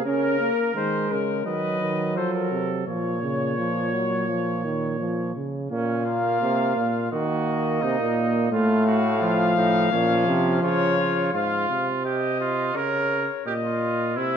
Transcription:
0.05 C#3 C#4 A#4
0.40 A#3
0.75 D#3 G#3 C5
1.11 C#3 A#4
1.46 D#3 F#3 B4 D#5
1.81 D#3
2.16 F3 A4 C5
2.34 A#4
2.51 C3
2.86 A#2 F3 C#5
3.23 C#3
3.58 F3
3.93 F#3
4.29 F3
4.64 D#3
5.00 F3
5.36 C#3
5.71 A#2 A#3 C#4 F5
6.06 F4
6.42 C3
6.76 A#2
7.12 D#3 A#3 F#4 D#5
7.82 C3 D#4
7.99 A#2
8.52 A2 A3 F4 F5
8.87 F#4
9.22 F3 F4
9.57 A2 D#4
9.92 A#2 F3 C#4
10.27 C3
10.62 C#3 F4 C#5
10.98 F4
11.33 G#2 F4 F5
11.69 C3
12.04 G4 D#5
12.40 F4
12.75 C#3 A#4 C#5
13.46 A#2 G4 D#5
13.64 F4
14.16 C3 E4 E5

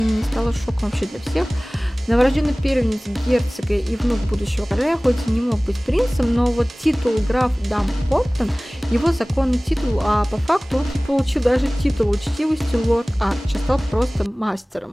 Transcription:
Already playing: C2
0.09 ride
0.22 G1, snare
0.32 snare, ride
0.46 kick
0.56 C2, ride
0.69 kick
0.79 C2, ride
0.93 C2, snare
1.03 ride
1.17 C2
1.26 C2, snare, ride
1.40 snare
1.50 C2, ride
1.74 C2, kick, ride
1.98 ride
2.11 G1
2.21 snare, ride
2.35 kick
2.45 C2, snare, ride
2.58 kick
2.68 ride
2.81 C2
2.92 ride
3.05 C2, ride
3.15 C2, snare, ride
3.29 snare
3.39 C2, ride
3.63 C2, kick, ride
3.86 ride
4.00 G1, snare
4.10 snare, ride
4.23 kick
4.34 C2, ride
4.47 kick
4.57 C2, ride
4.71 C2, snare
4.81 ride
4.94 C2
5.04 C2, snare, ride
5.18 snare
5.28 C2, ride
5.52 C2, kick, ride
5.75 ride
5.89 G1
5.99 snare, ride
6.12 kick
6.23 C2, snare, ride
6.36 kick
6.46 ride
6.59 C2
6.70 ride
6.83 C2, ride
6.93 C2, snare, ride
7.07 snare
7.17 G1, ride
7.41 C2, kick, ride
7.64 ride
7.78 G1, snare
7.88 snare, ride
8.01 kick
8.12 C2, ride
8.25 kick
8.35 C2, ride
8.49 C2, snare
8.59 ride
8.72 C2
8.83 C2, snare, ride
8.96 snare
9.06 C2, ride
9.30 C2, kick, ride
9.53 ride
9.67 G1
9.77 snare, ride
9.90 kick
10.00 C2, snare, ride
10.14 kick
10.24 ride
10.37 C2
10.48 ride
10.61 C2, ride
10.71 C2, snare, ride
10.85 snare
10.95 C2, ride
11.19 C2, kick, ride
11.42 ride
11.56 G1, snare
11.66 snare, ride
11.79 kick
11.90 C2, ride
12.03 kick
12.13 C2, ride
12.27 C2, snare
12.37 ride
12.50 C2
12.60 C2, snare, ride
12.74 snare
12.84 C2, ride
13.08 C2, kick, ride
13.31 snare, ride
13.45 G1
13.55 snare, ride
13.68 kick
13.78 C2, snare, ride
13.92 kick
14.02 ride
14.15 C2

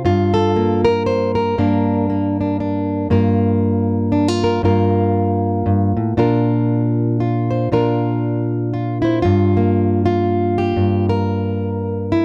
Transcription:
0.05 G2 F4
0.34 A4
0.56 A#3
0.85 A#4
1.06 C5
1.35 A#4
1.58 G2 A#3 D4
2.10 A#3
2.41 D4
2.60 D4
3.10 G2 A#3 F4 A#4
4.12 D4
4.28 F4
4.44 A#4
4.63 G2 A#3 F4 A#4
5.66 G2
5.97 A2
6.17 A#2 D4 F4 A#4
7.20 F4
7.51 C5
7.72 A#2 D4 F4 A#4
8.74 F4
9.02 E4 C5
9.22 G2 F4
9.57 A#3
10.06 F4
10.58 G4
10.76 G2
11.09 A#4
12.12 E4

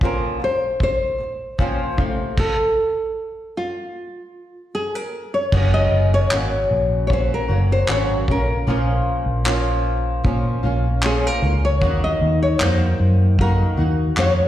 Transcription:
0.01 A#2 F3 C4 C#4 F4 A#4, kick
0.40 A#2 F3
0.44 C5
0.79 A#2 F3 C5, kick
1.18 A#2 F3
1.58 A#2 F3 C4 C#4 F4, kick
1.98 F2 C3 F3 A3 C4 F4, kick
2.37 A4, kick, crash
3.57 F4
4.75 G#4
4.95 A#4
5.34 C#5
5.52 F#1 F#2 C#3 F#3 A#3 C#4 F#4, kick, crash
5.74 D#5
5.92 F#1
6.14 C#5
6.31 G#1 F#2 C#3 F#3 A#3 C#4 F#4, clap
6.71 A#1
7.07 F#3 A#3 C#4 C#5, kick
7.12 F#4 C5
7.34 A#4
7.48 F#1 F#3 A#3 C#4 F#4
7.72 C5
7.88 G#1 F#2 C#3 F#3 A#3 C#4 F#4 C#5, clap
8.28 A#1 A#3 C#4 F4 A#4, kick
8.67 A#1 A#2 F3 A#3 C#4 F4
9.26 A#1
9.44 A#2 F3 A#3 C#4 F4, clap
10.24 A#2 F3 A#3 C#4 F4, kick
10.63 A#1 A#3 C#4 F4
11.02 A#2 F3 A#3 C#4 F4 G#4, clap
11.27 A#4
11.42 C#2 A#3 C#4 F4
11.65 C#5
11.81 D#2 D#3 A#3 D#4 F#4, kick
12.04 D#5
12.21 D#2
12.43 C#5
12.60 F2 D#3 A#3 D#4 F#4 C5, clap
13.00 F#2
13.38 D#3 A#3 D#4 F#4 A#4, kick
13.77 D#2 A#3 D#4 F#4
14.17 F2 D#3 A#3 D#4 F#4 C#5, clap

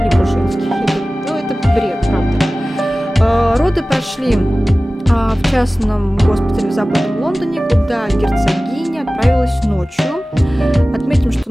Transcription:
Already playing: D3 D#3 A#3 C4 D4 G4 F5
0.09 F1 D3 F3 G#3 C4 G5, kick, closed hi-hat
0.14 D4 G4
0.51 shaker
0.68 F3 G#3 C4 G5
0.73 D4 G#4
0.87 snare, closed hi-hat
1.27 closed hi-hat, shaker
1.63 F5, kick, closed hi-hat
2.01 G#1 F3 G#3 C4, closed hi-hat, shaker
2.06 D4 D#4
2.15 F4
2.41 snare, closed hi-hat
2.78 D5, shaker
3.16 F1, kick, closed hi-hat
3.54 G#1, shaker
3.92 snare, closed hi-hat
4.26 G1 F3 G#3 C4
4.31 D4 G4, closed hi-hat, shaker
4.47 F3 G#3 C4
4.52 D4 F4
4.67 kick, closed hi-hat
4.90 muted fingered electric bass stroke
5.06 F1, kick, closed hi-hat, shaker
5.29 snare
5.44 F1, snare, closed hi-hat
5.81 F#1, shaker
6.17 F1 F3 G#3 C4, kick, closed hi-hat
6.23 D4 G4
6.59 shaker
6.78 F3 G#3 C4
6.83 D3 E4
6.90 F4 F5
6.95 D#5, snare, closed hi-hat
7.35 closed hi-hat, shaker
7.57 D5
7.70 kick, closed hi-hat
8.06 G#1 F3 G#3 C4, closed hi-hat, shaker
8.12 D4 G#4
8.24 G5
8.32 F5
8.48 snare, closed hi-hat
8.84 shaker
9.07 G5
9.22 C2 F5, kick, closed hi-hat
9.62 D2, shaker
9.98 D#5, snare, closed hi-hat
10.32 D#3 A#3 C4
10.37 C2 D4 G4, kick, closed hi-hat, shaker
10.56 D#3 A#3 C4
10.60 D4 F4 D5
10.74 A#4, kick, closed hi-hat
10.97 muted fingered electric bass stroke
11.13 A#1, kick, closed hi-hat, shaker
11.36 snare

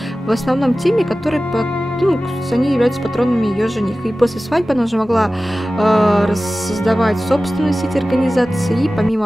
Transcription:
Already playing: C#3 F#3 A3 C#4
0.30 F3 G#3
0.75 F4
1.23 F#2 C#3 A3 F4
2.21 C#4 F#4
3.64 B3
4.11 A3
5.07 F#2
5.51 F#3 C#4 A#4
5.96 F#2
6.38 F#3 C#4 A#4
6.80 F#2
7.20 F#3 C#4 A#4
7.61 F#2
8.01 F#3 C#4 A#4
8.44 G#2 F3 B3 B4
8.87 F3 B3 B4

